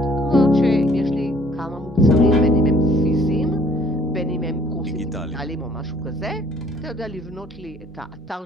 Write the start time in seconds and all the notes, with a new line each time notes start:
Already playing: C#2 F5 G#5
0.33 F3 G#3 C#4
1.98 G#1
2.03 D#2
2.08 D#3
2.14 G#3
2.20 B3
2.25 G#4